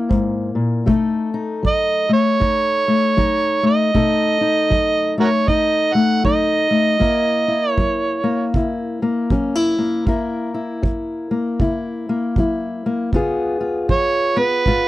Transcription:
Already playing: A#3 E4 A#4
0.09 G#2, kick
0.55 A#2
0.86 B2 A3 D#4 A4, kick
1.34 D#4
1.63 F#3, kick
1.67 D#5
2.09 A3 C#5
2.40 F#2 D#4, kick
2.88 A3
3.17 F#3 D#4, kick
3.63 A3 D#5
3.94 B2 A3 D#4 A4, kick
4.41 D#4
4.70 F#3, kick
5.18 A3 F#4 A#4 C#5
5.47 F#2 D#4 D#5, kick
5.93 A3 F#5
6.24 F#3 D#4 D#5, kick
6.71 A3
6.99 F#2 A#3 E4 A#4, kick
7.48 E4
7.70 C#5
7.77 F#3, kick
8.24 A#3
8.54 C#3 E4, kick
9.02 A#3
9.30 F#3 C#4, kick
9.55 E4
9.78 A#3
10.06 F#2 A#3 E4 A#4, kick
10.54 E4
10.83 F#3, kick
11.31 A#3
11.60 C#3 E4, kick
12.09 A#3
12.36 F#3 E4, kick
12.86 A#3
13.13 C#3 B3 F4 G#4, kick
13.61 F4
13.89 F3 C#5, kick
14.37 B3 B4
14.66 G#2 F4, kick

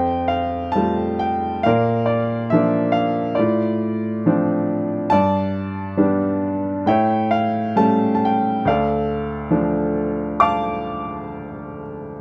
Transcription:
Already playing: F2 C5 G5
0.28 F5
0.72 G3 A5
0.76 A3 F4
1.19 G5
1.63 A#2 A#4 D5 F5
2.06 D5
2.50 F3 A#3 D4 E5
2.92 F5
3.35 F4 D5
3.39 A2
4.26 F3 C4 D4
5.10 G2 D5 A5
5.97 G3 B3 D4
6.86 A2 C#5 E5 G5
7.31 F5
7.76 G3 A3 C#4 A5
8.15 A5
8.25 G5
8.65 D2 A4 D5 F5
9.51 F3 A3 D4
10.40 F5 A5 D6

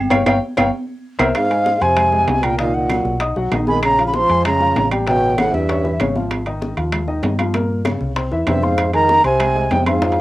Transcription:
0.10 G1 C#5 F5 G5, cowbell, high conga, high timbale, claves
0.26 G1 C#5 F5 G5, cowbell, high conga, high timbale, claves
0.57 G1 C#5 F5 G5, cowbell, high conga, high timbale, claves
1.19 C2 A#4 C5 E5, cowbell, high conga, high timbale, claves
1.35 G#2 F5, high bongo, high conga, high timbale, claves
1.50 G#3 G#4 G#5, high conga, high timbale
1.66 high bongo, high conga, low timbale
1.81 F2 C3 C4 C5 G#5 C6, high bongo, high conga, high timbale
1.97 high bongo, high conga, low conga, high timbale, claves
2.12 G#3 G#4 G#5, high bongo, high conga, low conga
2.28 C2, high bongo, low bongo, high conga, high timbale, low timbale
2.43 A#2 A#3 A#4 G5 A#5, high bongo, high conga, high timbale, claves
2.58 A#2 D#3 D#4 D#5 F5, high bongo, high conga, high timbale
2.74 A#2 F#5, high conga
2.90 F#3 F#4 F#5, high bongo, high conga, high timbale, low timbale, claves
3.05 B1, high bongo, high conga
3.20 D#4 D#5 D#6, high bongo, high conga, high timbale
3.36 B1 F#3 F#4 F#5, high bongo, high conga
3.51 A#1 D#3 D#4 D#5, high bongo, low bongo, high conga, high timbale, low timbale, claves
3.67 D#3 G#3 G#4 G#5 B5, high bongo, high conga
3.83 C#3 A#5, high bongo, high conga, high timbale, claves
3.98 F3 F4 F5, high conga, high timbale
4.07 C#3 B5
4.13 F3 C6, high bongo, high conga, low timbale
4.29 F2 G#3 G#4 G#5, high bongo, high conga, high timbale
4.45 C#3 A#5, high bongo, high conga, low conga, high timbale, claves
4.60 F3 F4 F5, high bongo, high conga, low conga
4.76 A1, high bongo, low bongo, high conga, high timbale, low timbale
4.91 G3 G4 G5, high bongo, high conga, high timbale, claves
5.07 B2 C#3 C#4 C#5 G5, high bongo, high conga, high timbale
5.23 high conga
5.38 A2 E3 E4 E5 F#5, high bongo, high conga, high timbale, low timbale, claves
5.53 E2 G2 E5, high bongo, high conga
5.69 C#4 C#5 C#6, high bongo, high conga, high timbale
5.84 E3 E4 E5, high bongo, high conga
6.00 G#1 C#3 C#4 C#5, high bongo, low bongo, high conga, high timbale, low timbale, claves
6.15 F3 F4 F5, high bongo, high conga
6.31 high bongo, high conga, high timbale, claves
6.46 D#3 D#4 D#5, high conga, high timbale
6.62 high bongo, high conga, low timbale
6.77 D#2 F3 F4 F5, high bongo, high conga, high timbale
6.92 high bongo, high conga, low conga, high timbale, claves
7.08 D#3 D#4 D#5, high bongo, high conga
7.23 G2, high bongo, low bongo, high conga, high timbale, low timbale
7.38 F3 F4 F5, high bongo, high conga, high timbale, claves
7.54 A#2 A#3 A#4, high bongo, high conga, high timbale
7.70 high conga
7.85 C#3 C#4 C#5, high bongo, high conga, high timbale, low timbale, claves
8.01 C2, high bongo, high conga
8.16 C4 C5 C6, high bongo, high conga, high timbale
8.32 E2 E3 E4 E5, high bongo, high conga
8.47 F2 G2 C3 C4 C5 E5, high bongo, low bongo, high conga, high timbale, low timbale, claves
8.62 G#2 C4 C5 F5 C6, high bongo, high conga
8.78 high bongo, high conga, high timbale, claves
8.93 D#3 G#3 G#4 G#5 A#5, high timbale
9.09 high bongo, high conga, low timbale
9.24 C2 C3 C4 C5 G#5 C6, high bongo, high conga, high timbale
9.40 high bongo, high conga, low conga, high timbale, claves
9.55 G#3 G#4 G#5, high bongo, high conga
9.71 F2 C3 G5, high bongo, low bongo, high conga, high timbale, low timbale
9.86 G#2 C4 C5 F5 C6, high bongo, high conga, high timbale, claves
10.02 F3 F4 F5, high bongo, high conga, high timbale
10.12 high timbale
10.17 high conga

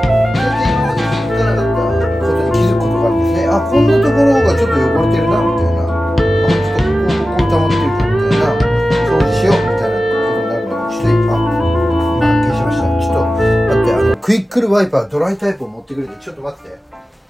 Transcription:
0.03 A1, kick
0.09 E5
0.25 F5
0.34 E3 A3 C#4, snare
0.39 G5
0.50 A5, snare
0.65 C#2, kick, snare
0.84 G5
0.89 A5
0.97 A1 E3 A3 C#4 G5, snare
1.11 snare
1.28 A1 A4
1.58 E3 A3 C#4 G4
1.74 F4
1.89 E2 G4
2.01 A4 A#4
2.20 E3 A3 C#4 G4
2.51 A1 F4
2.80 E3 A3 C#4 E4
2.95 F4
3.11 E2 E4
3.44 E3 A3 C#4
3.71 A1 F4
3.88 G4
4.03 E3 A3 C#4 A4
4.34 E2 A4
4.50 A#4
4.54 A4 A#4
4.64 E3 A3 C#4 A4
4.96 A1 E4
5.27 E3 A3 C#4
5.57 E2
5.87 E3 A3 C#4
6.18 G1 A4, kick
6.48 G3 A#3 D4, snare
6.63 snare
6.79 D2 G4, kick, snare
7.08 G3 A#3 D4, snare
7.26 F4
7.39 G1 E4, kick
7.69 G3 A#3 D4, snare
7.86 F4
7.99 A1 G4, kick
8.31 G3 A#3 D4, snare
8.46 A4
8.60 A#1 A#4, kick
8.90 F3 A#3 D4, snare
9.08 G4
9.20 G#1 A4, kick
9.50 F3 A#3 D4, snare
9.68 A#4
9.83 A4
10.10 E3 A3 C#4
10.70 E3 A3 C#4
11.00 A1 F4
11.30 E3 A3 C#4 E4
11.46 D4
11.59 E2 E4
11.75 F4
11.90 E3 A3 C#4 E4
12.19 A1 D4
12.50 E3 A3 C#4
12.65 D4
12.78 E2 C#4
13.09 E3 A3 C#4
13.37 A1 A4
13.68 E3 A3 C#4 G4
13.83 F4
13.97 E2 G4

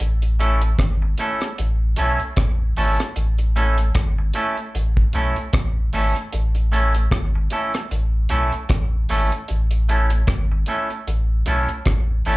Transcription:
0.00 A1, closed hi-hat
0.22 closed hi-hat
0.40 A3 C#4 E4 A4, closed hi-hat
0.62 closed hi-hat
0.79 G#1, kick, cross-stick, closed hi-hat
1.02 muted clean electric guitar stroke
1.18 A3 C#4 E4 A4, closed hi-hat
1.41 cross-stick, closed hi-hat
1.58 A1, closed hi-hat
1.96 B1 A3 C#4 E4 A4, closed hi-hat
2.20 closed hi-hat
2.37 A1, kick, cross-stick, closed hi-hat
2.77 G#1 A3 C#4 E4 A4, open hi-hat
3.00 cross-stick, closed hi-hat
3.16 A1, closed hi-hat
3.38 closed hi-hat
3.56 A3 C#4 E4 A4, closed hi-hat
3.78 closed hi-hat
3.95 G#1, kick, cross-stick, closed hi-hat
4.19 muted clean electric guitar stroke
4.34 A3 C#4 E4 A4, closed hi-hat
4.57 closed hi-hat
4.75 A1, closed hi-hat
4.97 kick
5.13 B1 A3 C#4 E4 A4, closed hi-hat
5.36 closed hi-hat
5.53 A1, kick, cross-stick, closed hi-hat
5.93 G#1 A3 C#4 E4 A4, open hi-hat
6.16 closed hi-hat
6.33 A1, closed hi-hat
6.55 closed hi-hat
6.72 A3 C#4 E4 A4, closed hi-hat
6.95 closed hi-hat
7.11 G#1, kick, cross-stick, closed hi-hat
7.35 muted clean electric guitar stroke
7.50 A3 C#4 E4 A4, closed hi-hat
7.74 cross-stick, closed hi-hat
7.91 A1, closed hi-hat
8.29 B1 A3 C#4 E4 A4, closed hi-hat
8.52 closed hi-hat
8.69 A1, kick, cross-stick, closed hi-hat
9.09 G#1 A3 C#4 E4 A4, open hi-hat
9.32 closed hi-hat
9.48 A1, closed hi-hat
9.71 closed hi-hat
9.89 A3 C#4 E4 A4, closed hi-hat
10.10 closed hi-hat
10.27 G#1, kick, cross-stick, closed hi-hat
10.52 muted clean electric guitar stroke
10.66 A3 C#4 E4 A4, closed hi-hat
10.90 closed hi-hat
11.07 A1, closed hi-hat
11.46 B1 A3 C#4 E4 A4, closed hi-hat
11.69 closed hi-hat
11.86 A1, kick, cross-stick, closed hi-hat
12.25 G#1 A3 C#4 E4 A4, open hi-hat

